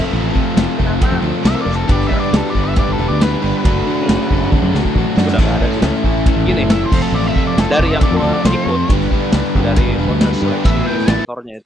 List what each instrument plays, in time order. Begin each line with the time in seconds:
Already playing: overdriven electric guitar F2 C3 F3 A3 C4 F4 A4
0.12 fingered electric bass A1, overdriven electric guitar F2 C3 F3 A3 C4 F4 A4
0.33 overdriven electric guitar F2 C3 F3 A3 C4 F4 A4, kick
0.37 overdriven electric guitar F3
0.55 fingered electric bass F1, overdriven electric guitar F2 F3 A3 C4 F4 A4, snare, ride bell
0.59 overdriven electric guitar C3 F3
0.69 snare
0.78 fingered electric bass F1, overdriven electric guitar F2 C3 F3 A3 C4 F4 A4, kick
0.99 overdriven electric guitar F2 C3 F3 A3 C4 F4 A4, kick, ride bell
1.04 overdriven electric guitar F3
1.12 fingered electric bass F2
1.21 fingered electric bass D2, overdriven electric guitar F2 C3 F3 A3 C4 F4 A4
1.44 fingered electric bass C2, overdriven electric guitar F2 C3 F3 A3 C4 F4 A4, lead electric guitar E5, snare, ride bell
1.61 overdriven electric guitar F3 A3, lead electric guitar D5
1.66 fingered electric bass F1, overdriven electric guitar F2 C3 F3 C4 F4 A4
1.75 lead electric guitar A4
1.88 fingered electric bass G1, overdriven electric guitar G2 D3 G3 B3 D4 G4 B4, lead electric guitar D5, kick, ride bell
2.01 snare
2.07 overdriven electric guitar G3, lead electric guitar E5
2.11 overdriven electric guitar G2 D3 G3 B3 D4 B4, kick
2.20 lead electric guitar D5
2.33 fingered electric bass C#2, overdriven electric guitar G2 D3 G3 B3 D4 B4, lead electric guitar A4, snare, ride bell
2.50 overdriven electric guitar G3, lead electric guitar D5
2.54 fingered electric bass G1, overdriven electric guitar G2 D3 G3 B3 D4 B4, kick
2.65 lead electric guitar E5
2.76 overdriven electric guitar G2 D3 G3 B3 D4 B4, lead electric guitar D5, kick, ride bell
2.89 fingered electric bass G1, lead electric guitar A4
2.98 fingered electric bass E1, overdriven electric guitar G2 D3 G3 B3 D4 B4
3.08 fingered electric bass D2, lead electric guitar D5
3.19 overdriven electric guitar G2 D3 G3 B3 D4 B4, lead electric guitar B4, snare, ride bell
3.41 fingered electric bass G1, overdriven electric guitar G2 D3 G3 B3 D4 G4 B4
3.64 fingered electric bass F#1, overdriven electric guitar D3 F#3 A3 D4 F#4 A4, kick, ride bell
3.87 overdriven electric guitar D3 F#3 A3 D4 F#4 A4
4.07 fingered electric bass F#1, overdriven electric guitar D3 F#3 A3 D4 F#4 A4, snare, ride bell
4.21 snare
4.28 fingered electric bass F#1, overdriven electric guitar D3 F#3 A3 D4, kick
4.32 overdriven electric guitar D4 F#4 A4
4.50 overdriven electric guitar D3 F#3 A3 D4, kick, high tom
4.55 overdriven electric guitar D4 F#4 A4
4.63 fingered electric bass F#2
4.72 fingered electric bass C#2, overdriven electric guitar D3 F#3 A3 D4 F#4 A4, snare
4.85 kick
4.95 fingered electric bass A1, overdriven electric guitar D3 F#3 A3 D4 F#4 A4, kick
5.17 fingered electric bass F#2, overdriven electric guitar D3 F#3 A3 D4 F#4 A4, snare
5.28 snare
5.38 fingered electric bass A1, overdriven electric guitar A2 E3 A3 C#4 E4 A4, kick, crash
5.59 overdriven electric guitar A2 E3 A3 C#4 E4, kick
5.63 overdriven electric guitar A4
5.72 snare
5.82 fingered electric bass C#2, overdriven electric guitar A2 E3 A3 C#4 E4 A4, snare, ride bell
5.93 snare
6.03 fingered electric bass A1, overdriven electric guitar A2 E3 A3 C#4 E4 A4, kick
6.25 overdriven electric guitar A2 E3 A3 C#4 E4 A4, kick, ride bell
6.36 fingered electric bass A1
6.47 fingered electric bass F#1, overdriven electric guitar A2 E3 A3 C#4 E4 A4
6.58 fingered electric bass F#1
6.69 overdriven electric guitar A2 E3 A3 C#4 E4 A4, lead electric guitar E5, snare, ride bell
6.85 lead electric guitar C5
6.92 fingered electric bass F1, overdriven electric guitar F2 C3 F3 A3 C4 F4 A4, kick, crash
7.02 lead electric guitar A4
7.12 fingered electric bass A1, overdriven electric guitar F2 C3 F3 A3 C4 F4 A4, lead electric guitar D5
7.27 lead electric guitar E5
7.36 overdriven electric guitar F2 C3 F3 A3 C4 F4 A4, kick
7.47 lead electric guitar D5
7.56 fingered electric bass F1, overdriven electric guitar F2 C3 F3 A3 C4 F4 A4, lead electric guitar A4, snare, ride bell
7.72 lead electric guitar D5
7.78 fingered electric bass F1, overdriven electric guitar F2 C3 F3 A3 C4 F4 A4, kick
7.88 lead electric guitar E5
8.00 overdriven electric guitar F2 C3 F3 A3 C4 F4 A4, lead electric guitar D5, kick, ride bell
8.11 fingered electric bass F2
8.16 lead electric guitar A4
8.21 fingered electric bass D2, overdriven electric guitar F2 F3 A3 C4 F4 A4
8.26 overdriven electric guitar C3 F3
8.33 lead electric guitar D5
8.44 fingered electric bass C2, overdriven electric guitar F2 C3 F3 A3 C4 F4 A4, lead electric guitar C5, snare, ride bell
8.48 overdriven electric guitar F3
8.66 fingered electric bass F2, overdriven electric guitar F2 C3 F3 A3 C4 F4 A4
8.89 fingered electric bass G1, overdriven electric guitar G2 D3 G3 B3 D4 G4 B4, kick, ride bell
9.01 snare
9.11 overdriven electric guitar G2 D3 G3 B3 D4 B4, kick
9.32 fingered electric bass C#2, overdriven electric guitar G2 D3 G3 B3 D4 B4, snare, ride bell
9.44 snare
9.55 fingered electric bass G1, overdriven electric guitar G2 D3 G3 B3 D4 B4, kick
9.76 overdriven electric guitar G2 D3 G3 B3 D4 B4, kick, ride bell
9.87 fingered electric bass G1
9.98 fingered electric bass E1, overdriven electric guitar G2 D3 G3 B3 D4 B4
10.08 fingered electric bass D2
10.21 overdriven electric guitar G2 D3 G3 B3 D4 B4, snare, ride bell
10.41 fingered electric bass G2, overdriven electric guitar G2 D3 G3 B3 D4 G4 B4
10.46 overdriven electric guitar G3
10.65 fingered electric bass A1, overdriven electric guitar A2 E3 A3 B3 E4 A4 B4, lead electric guitar E5, kick, ride bell
10.85 overdriven electric guitar A2 A3 B3 E4 B4, lead electric guitar G5
10.90 overdriven electric guitar A2 E3 A3
10.98 snare
11.08 fingered electric bass A1, overdriven electric guitar A2 A3 B3 E4 B4, lead electric guitar A5, snare, ride bell
11.12 overdriven electric guitar E3
11.19 snare